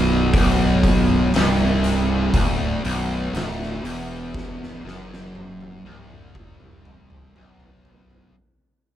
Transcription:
0.00 0.29 B0 loud
0.00 0.32 B1 loud
0.34 1.29 B0 medium
0.34 1.32 B1 medium
0.34 kick loud
0.34 open hi-hat medium
0.83 kick medium
0.83 open hi-hat medium
1.34 2.29 C1 medium
1.34 2.32 C2 loud
1.34 snare loud
1.34 open hi-hat medium
1.84 open hi-hat medium
2.34 2.80 D1 medium
2.34 2.82 D2 medium
2.34 kick loud
2.34 open hi-hat medium
2.83 3.30 B0 medium
2.83 3.32 B1 loud
2.83 open hi-hat medium
3.33 3.80 D1 medium
3.33 3.82 D2 medium
3.33 snare loud
3.33 open hi-hat medium
3.62 snare soft
3.83 4.80 E1 medium
3.83 4.82 E2 loud
3.83 open hi-hat medium
4.34 kick loud
4.34 snare medium
4.63 snare medium
4.84 5.80 F#1 medium
4.84 5.83 F#2 medium
4.84 snare medium
5.13 snare medium
5.35 high tom medium
5.61 high tom medium
5.85 7.31 C1 medium
5.85 7.33 C2 medium
5.85 high tom medium
6.10 mid tom medium
6.35 kick loud
6.35 mid tom medium
6.60 mid tom medium
6.85 mid tom medium
7.10 mid tom medium
7.35 8.31 B0 medium
7.35 8.34 B1 loud
7.35 mid tom medium
7.60 floor tom medium
7.85 floor tom loud
8.10 floor tom medium

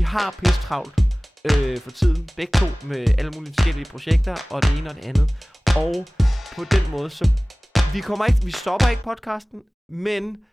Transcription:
0.07 closed hi-hat soft
0.20 clap medium
0.20 closed hi-hat medium
0.33 closed hi-hat soft
0.46 kick loud
0.46 clap loud
0.46 closed hi-hat medium
0.59 closed hi-hat soft
0.72 closed hi-hat soft
0.85 closed hi-hat soft
0.98 kick loud
0.98 closed hi-hat medium
1.11 closed hi-hat soft
1.24 closed hi-hat medium
1.37 closed hi-hat soft
1.50 kick loud
1.50 clap loud
1.50 closed hi-hat medium
1.63 closed hi-hat soft
1.76 closed hi-hat medium
1.89 closed hi-hat soft
2.02 kick loud
2.02 closed hi-hat loud
2.15 closed hi-hat soft
2.28 closed hi-hat medium
2.41 closed hi-hat soft
2.54 kick loud
2.54 clap loud
2.54 closed hi-hat loud
2.68 closed hi-hat soft
2.81 closed hi-hat soft
2.94 closed hi-hat soft
3.07 kick loud
3.07 closed hi-hat medium
3.20 closed hi-hat soft
3.33 closed hi-hat medium
3.46 closed hi-hat soft
3.59 kick medium
3.59 clap loud
3.59 closed hi-hat loud
3.72 closed hi-hat soft
3.85 closed hi-hat medium
3.98 closed hi-hat soft
4.11 kick loud
4.11 closed hi-hat loud
4.24 closed hi-hat soft
4.37 clap medium
4.37 closed hi-hat medium
4.50 closed hi-hat soft
4.63 kick loud
4.63 clap loud
4.63 closed hi-hat medium
4.76 closed hi-hat soft
4.89 closed hi-hat soft
5.02 closed hi-hat soft
5.15 kick loud
5.15 closed hi-hat loud
5.28 closed hi-hat soft
5.42 closed hi-hat medium
5.55 closed hi-hat soft
5.68 kick loud
5.68 clap loud
5.68 closed hi-hat loud
5.81 closed hi-hat soft
5.94 closed hi-hat medium
6.07 closed hi-hat soft
6.20 kick loud
6.20 closed hi-hat loud
6.20 crash medium
6.33 closed hi-hat soft
6.46 closed hi-hat medium
6.59 closed hi-hat soft
6.72 kick loud
6.72 clap loud
6.72 closed hi-hat loud
6.85 closed hi-hat soft
6.98 closed hi-hat soft
7.11 closed hi-hat soft
7.24 kick loud
7.24 closed hi-hat medium
7.37 closed hi-hat soft
7.50 closed hi-hat medium
7.63 closed hi-hat soft
7.76 kick loud
7.76 clap loud
7.76 closed hi-hat loud
7.89 closed hi-hat soft
8.02 closed hi-hat medium
8.15 closed hi-hat soft
8.28 kick loud
8.28 closed hi-hat medium
8.41 closed hi-hat soft
8.55 clap medium
8.55 closed hi-hat medium
8.68 closed hi-hat soft
8.81 kick loud
8.81 clap loud
8.81 closed hi-hat loud
8.94 closed hi-hat soft

